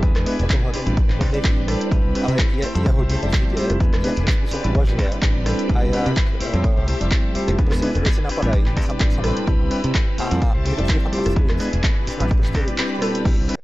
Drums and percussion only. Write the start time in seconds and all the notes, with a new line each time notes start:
0.03 kick, closed hi-hat
0.16 cross-stick, clap
0.26 open hi-hat
0.39 closed hi-hat
0.50 kick, clap, closed hi-hat
0.74 open hi-hat
0.87 closed hi-hat
0.97 kick, closed hi-hat
1.10 clap
1.21 kick, open hi-hat
1.34 closed hi-hat
1.44 kick, clap, closed hi-hat
1.68 cross-stick, open hi-hat
1.81 closed hi-hat
1.91 kick, closed hi-hat
2.15 open hi-hat
2.28 closed hi-hat
2.39 kick, clap, closed hi-hat
2.62 open hi-hat
2.75 closed hi-hat
2.86 kick, closed hi-hat
3.10 open hi-hat
3.23 closed hi-hat
3.33 kick, clap, closed hi-hat
3.57 open hi-hat
3.70 cross-stick, closed hi-hat
3.80 kick, closed hi-hat
3.93 cross-stick, clap
4.04 open hi-hat
4.17 closed hi-hat
4.27 kick, clap, closed hi-hat
4.51 open hi-hat
4.64 closed hi-hat
4.75 kick, closed hi-hat
4.88 clap
4.99 kick, open hi-hat
5.12 closed hi-hat
5.22 kick, clap, closed hi-hat
5.46 cross-stick, open hi-hat
5.59 closed hi-hat
5.69 kick, closed hi-hat
5.93 open hi-hat
6.06 closed hi-hat
6.17 kick, clap, closed hi-hat
6.41 open hi-hat
6.54 closed hi-hat
6.64 kick, closed hi-hat
6.88 open hi-hat
7.01 closed hi-hat
7.11 kick, clap, closed hi-hat
7.35 open hi-hat
7.48 cross-stick, closed hi-hat
7.59 kick, closed hi-hat
7.72 cross-stick, clap
7.82 open hi-hat
7.95 closed hi-hat
8.06 kick, clap, closed hi-hat
8.29 open hi-hat
8.42 closed hi-hat
8.53 kick, closed hi-hat
8.66 clap
8.77 kick, open hi-hat
8.90 closed hi-hat
9.00 kick, clap, closed hi-hat
9.24 cross-stick, open hi-hat
9.37 closed hi-hat
9.47 kick, closed hi-hat
9.71 open hi-hat
9.84 closed hi-hat
9.95 kick, clap, closed hi-hat
10.18 open hi-hat
10.31 closed hi-hat
10.42 kick, closed hi-hat
10.66 open hi-hat
10.79 closed hi-hat
10.89 kick, clap, closed hi-hat
11.13 open hi-hat
11.26 cross-stick, closed hi-hat
11.36 kick, closed hi-hat
11.49 cross-stick, clap
11.60 open hi-hat
11.73 closed hi-hat
11.84 kick, clap, closed hi-hat
12.07 open hi-hat
12.20 closed hi-hat
12.31 kick, closed hi-hat
12.44 clap
12.55 kick, open hi-hat
12.68 closed hi-hat
12.78 clap, closed hi-hat
13.02 cross-stick, open hi-hat
13.15 closed hi-hat
13.25 kick, closed hi-hat, crash
13.49 open hi-hat